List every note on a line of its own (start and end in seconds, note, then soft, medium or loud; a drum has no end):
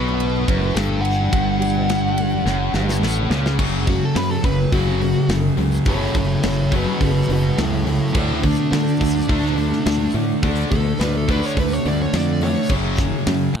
0.00 0.44 B1 loud
0.00 0.47 B2 loud
0.00 0.77 B4 loud
0.20 ride medium
0.48 0.74 F#1 medium
0.48 0.75 F#2 loud
0.48 kick loud
0.48 ride medium
0.75 1.28 G1 medium
0.75 1.32 G2 loud
0.75 1.04 A4 medium
0.75 snare loud
0.75 ride medium
1.01 2.97 F#5 loud
1.01 ride medium
1.33 2.42 G1 medium
1.33 2.45 G2 loud
1.33 kick loud
1.33 ride medium
1.62 ride medium
1.89 snare loud
1.89 ride loud
2.18 ride medium
2.46 2.72 F#1 medium
2.46 2.74 F#2 loud
2.46 snare medium
2.73 3.00 G1 medium
2.73 3.02 G2 loud
2.73 snare medium
2.89 snare medium
3.01 3.28 A1 medium
3.01 3.29 A2 loud
3.01 snare medium
3.30 3.57 C#2 loud
3.30 3.58 C#3 loud
3.30 snare loud
3.46 snare medium
3.58 4.00 F#1 medium
3.58 3.86 F#2 medium
3.58 3.86 C#3 medium
3.58 3.87 F#3 loud
3.58 kick loud
3.58 crash loud
3.86 4.14 F#2 medium
3.86 4.13 C#3 medium
3.86 4.15 F#3 loud
3.86 4.05 F#4 medium
3.86 kick medium
3.86 open hi-hat medium
4.05 4.17 A4 medium
4.14 4.42 F#2 medium
4.14 4.36 F#2 medium
4.14 4.42 C#3 medium
4.14 4.43 F#3 medium
4.14 4.30 B4 medium
4.14 snare loud
4.14 open hi-hat medium
4.31 4.44 A4 medium
4.42 4.64 F#1 medium
4.42 4.70 F#2 medium
4.42 4.71 C#3 medium
4.42 4.72 F#3 medium
4.42 4.73 B4 medium
4.42 kick medium
4.42 open hi-hat medium
4.71 5.13 F#1 medium
4.71 4.99 F#2 medium
4.71 5.01 C#3 loud
4.71 5.02 F#3 loud
4.71 5.28 F#4 medium
4.71 kick medium
4.71 open hi-hat medium
5.01 5.28 F#2 medium
5.01 5.29 C#3 medium
5.01 5.30 F#3 medium
5.01 open hi-hat medium
5.29 5.50 F#1 medium
5.29 5.57 F#2 medium
5.29 5.57 C#3 medium
5.29 5.59 F#3 medium
5.29 snare loud
5.29 open hi-hat medium
5.57 5.78 C#2 medium
5.57 5.85 F#2 medium
5.57 5.86 C#3 medium
5.57 5.87 F#3 medium
5.57 open hi-hat medium
5.85 6.07 F#1 medium
5.85 6.14 F#2 medium
5.85 6.15 C#3 loud
5.85 6.16 F#3 loud
5.85 6.16 A4 medium
5.85 6.15 C#5 medium
5.85 kick loud
5.85 open hi-hat medium
6.15 6.35 F#1 medium
6.15 6.43 F#2 medium
6.15 6.43 C#3 medium
6.15 6.44 F#3 medium
6.15 6.43 A4 medium
6.15 6.44 C#5 medium
6.15 kick medium
6.15 open hi-hat medium
6.43 6.85 F#1 loud
6.43 6.71 F#2 medium
6.43 6.72 C#3 medium
6.43 6.73 F#3 medium
6.43 6.71 A4 medium
6.43 6.73 C#5 loud
6.43 snare loud
6.43 open hi-hat medium
6.72 7.00 F#2 medium
6.72 7.01 C#3 medium
6.72 7.02 F#3 medium
6.72 kick medium
6.72 open hi-hat medium
6.76 7.01 F#4 medium
6.76 7.02 B4 medium
7.01 7.21 F#1 medium
7.01 7.28 F#2 loud
7.01 7.29 C#3 loud
7.01 7.31 F#3 loud
7.01 7.29 F#4 medium
7.01 kick medium
7.01 open hi-hat medium
7.05 7.30 B4 medium
7.29 7.50 F#1 medium
7.29 7.57 F#2 medium
7.29 7.58 C#3 medium
7.29 7.59 F#3 medium
7.29 7.57 F#4 medium
7.29 open hi-hat medium
7.34 7.59 B4 medium
7.58 7.99 C#2 medium
7.58 7.85 F#2 medium
7.58 7.86 C#3 medium
7.58 7.87 F#3 medium
7.58 7.85 E4 medium
7.58 7.87 A4 medium
7.58 snare loud
7.58 open hi-hat medium
7.86 8.13 F#2 medium
7.86 8.13 C#3 medium
7.86 8.16 F#3 medium
7.86 8.14 E4 medium
7.86 8.15 A4 medium
7.86 open hi-hat medium
8.15 8.56 D2 medium
8.15 8.43 D3 loud
8.15 8.44 A3 loud
8.15 8.45 D4 loud
8.15 8.42 E4 medium
8.15 8.43 A4 medium
8.15 kick loud
8.15 crash medium
8.43 8.73 D3 medium
8.43 8.74 A3 loud
8.43 10.11 D4 medium
8.43 8.74 D4 medium
8.43 kick medium
8.43 open hi-hat medium
8.72 8.92 D3 loud
8.72 9.01 D3 medium
8.72 9.02 A3 medium
8.72 9.02 D4 medium
8.72 snare loud
8.72 open hi-hat medium
9.01 9.21 D2 medium
9.01 9.28 D3 medium
9.01 9.30 A3 medium
9.01 9.30 D4 medium
9.01 kick medium
9.01 open hi-hat medium
9.29 9.70 D2 medium
9.29 9.57 D3 medium
9.29 9.58 A3 medium
9.29 9.59 D4 loud
9.29 kick medium
9.29 open hi-hat medium
9.58 9.85 D3 medium
9.58 9.86 A3 medium
9.58 9.86 D4 medium
9.58 open hi-hat medium
9.73 snare soft
9.86 10.06 D2 medium
9.86 10.13 D3 medium
9.86 10.15 A3 medium
9.86 10.14 D4 medium
9.86 snare loud
9.86 open hi-hat medium
10.14 10.35 A2 medium
10.14 10.41 D3 medium
10.14 10.43 A3 medium
10.14 10.43 D4 loud
10.14 open hi-hat medium
10.43 10.63 D2 medium
10.43 10.70 D3 medium
10.43 10.72 A3 medium
10.43 10.71 D4 loud
10.43 kick loud
10.43 open hi-hat medium
10.71 10.92 D2 medium
10.71 10.99 D3 medium
10.71 11.01 A3 loud
10.71 11.01 D4 loud
10.71 10.99 A4 loud
10.71 kick medium
10.71 open hi-hat medium
11.00 11.40 D2 loud
11.00 11.28 D3 medium
11.00 11.30 A3 medium
11.00 11.30 D4 medium
11.00 11.13 B4 loud
11.00 snare loud
11.00 open hi-hat medium
11.17 11.30 A4 loud
11.29 11.56 D3 medium
11.29 11.58 A3 medium
11.29 11.57 D4 medium
11.29 11.46 B4 medium
11.29 kick medium
11.29 open hi-hat medium
11.46 11.59 C#5 loud
11.57 11.77 D2 medium
11.57 11.85 D3 medium
11.57 11.87 A3 loud
11.57 11.87 D4 loud
11.57 11.73 B4 medium
11.57 kick medium
11.57 open hi-hat medium
11.73 11.86 C#5 medium
11.85 12.06 D2 medium
11.85 12.14 D3 medium
11.85 12.16 A3 medium
11.85 12.15 D4 medium
11.85 12.00 D5 loud
11.85 open hi-hat medium
12.02 12.17 C#5 medium
12.13 12.54 F2 medium
12.13 12.44 D3 medium
12.13 12.45 A3 medium
12.13 12.45 D4 loud
12.13 12.43 D5 medium
12.13 snare loud
12.13 open hi-hat medium
12.41 12.70 D3 medium
12.41 12.70 C#5 medium
12.41 open hi-hat medium
12.45 12.73 A3 medium
12.45 12.71 D4 medium
12.69 13.11 F#1 medium
12.69 13.01 F#2 medium
12.69 kick loud
12.69 crash medium
12.74 13.01 C#3 medium
12.74 13.02 F#3 loud
12.98 13.28 F#2 medium
12.98 13.29 C#3 medium
12.98 kick medium
12.98 open hi-hat medium
13.02 13.30 F#3 loud
13.26 13.47 F#2 medium
13.26 13.56 F#2 medium
13.26 13.56 C#3 medium
13.26 13.57 F#3 medium
13.26 snare loud
13.26 open hi-hat medium